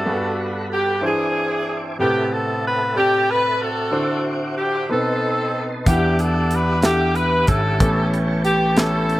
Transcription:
Already playing: D4 F#4 A4
0.04 G2 G3 B3 F#4 G#4 A4 F#5 B5
0.13 A4
0.73 G4
1.00 E3 D4 E4 G#4 C5 E5 G#5 D6
1.05 C4 G#4
1.99 A2 C3 B3 C4 G4 A4 B4 E5 A5
2.33 A4
2.66 B4
2.94 C4 G4 A4 D5
3.30 B4
3.62 C4 F#4 A4
3.91 D3 D4 E4 F#4 C5 E5 F#5 D6
4.57 G4
4.89 B2 C4 D#4 A4 B4 D#5 A5 C6
5.86 E2 E3 B3 D4 E4 G4 E5 F#5 D6, kick, closed hi-hat
6.19 A4, closed hi-hat
6.51 B4, closed hi-hat
6.82 D4 E4 G4 A4 F#5, snare, closed hi-hat
7.15 B4, closed hi-hat
7.47 G#1 C#4 E4 A4, kick, closed hi-hat
7.80 A1 A2 B3 C#4 G4 A4 B4 G5 A5 C#6, kick, closed hi-hat
8.14 closed hi-hat
8.45 G4, closed hi-hat
8.76 B3 C#4 E4 G4 A4, snare, closed hi-hat
9.09 closed hi-hat

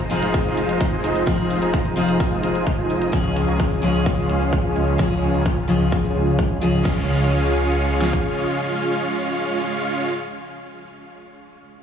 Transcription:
Already playing: F3 C4 D#4 G#4
0.10 F1 F3 G#3 C4 D#4 F4 G#4 C5 F5, closed hi-hat
0.22 closed hi-hat
0.34 kick, closed hi-hat
0.46 F1 G#3 D#4 F4 C5 F5
0.57 F1 G#3 D#4 F4 C5 F5, closed hi-hat
0.69 closed hi-hat
0.81 kick, closed hi-hat
0.92 F1 G#3 D#4 F4 C5 G#5
1.04 F1 G#3 D#4 F4 C5 D#5, closed hi-hat
1.16 closed hi-hat
1.26 F1 F3 G#3 C4 D#4 F4 G#4 C5 F5, kick, closed hi-hat
1.50 closed hi-hat
1.62 F1 G#3 D#4 F4 C5 A#5, closed hi-hat
1.74 kick, closed hi-hat
1.85 closed hi-hat
1.96 F1 F3 G#3 C4 D#4 F4 G#4 C5 F5, closed hi-hat
2.09 closed hi-hat
2.20 kick, closed hi-hat
2.32 F1 G#3 D#4 F4 C5 F5
2.43 F1 G#3 D#4 F4 C5 F5, closed hi-hat
2.55 closed hi-hat
2.67 kick, closed hi-hat
2.78 F1 G#3 D#4 F4 C5 G#5
2.90 F1 G#3 D#4 F4 C5 D#5, closed hi-hat
3.02 closed hi-hat
3.12 C#2 C#3 F3 G#3 C#4 F4 G#4 C#5 F5, kick, closed hi-hat
3.36 closed hi-hat
3.48 C#2 G#3 C#4 F4 C#5 A#5, closed hi-hat
3.60 kick, closed hi-hat
3.71 closed hi-hat
3.82 C#2 F3 G#3 C#4 F4 G#4 C#5 F5, closed hi-hat
3.95 closed hi-hat
4.06 kick, closed hi-hat
4.18 C#2 G#3 C#4 F4 C#5 F5
4.29 C#2 G#3 C#4 F4 C#5 F5, closed hi-hat
4.41 closed hi-hat
4.53 kick, closed hi-hat
4.64 C#2 G#3 C#4 F4 C#5 G#5
4.76 C#2 G#3 C#4 F4 C#5 D#5, closed hi-hat
4.88 closed hi-hat
4.98 C#2 F3 G#3 C#4 F4 G#4 C#5 F5, kick, closed hi-hat
5.22 closed hi-hat
5.34 C#2 G#3 C#4 F4 C#5 A#5, closed hi-hat
5.46 kick, closed hi-hat
5.57 closed hi-hat
5.68 C#2 F3 G#3 C#4 F4 G#4 C#5 F5, closed hi-hat
5.81 closed hi-hat
5.92 kick, closed hi-hat
6.04 C#2 G#3 C#4 F4 C#5 F5, closed hi-hat
6.16 C#2 G#3 C#4 F4 C#5 F5, closed hi-hat
6.27 closed hi-hat
6.39 kick
6.50 C#2 G#3 C#4 F4 C#5 G#5, closed hi-hat
6.61 C#2 F3 G#3 C#4 F4 G#4 C#5 D#5, closed hi-hat
6.74 closed hi-hat
6.83 C#2 C#3 F3 G#3 C#4 F4 G#4 C#5 F5, kick, crash
8.02 snare
8.13 kick

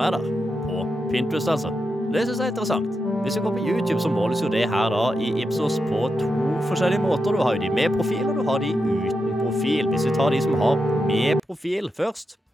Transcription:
Already playing: A#2 D#3 A3 G4
0.48 D3
1.12 D3
3.02 G3
3.65 F3
5.54 D#3
6.17 D3
9.91 D#3
10.54 D3
11.16 D3

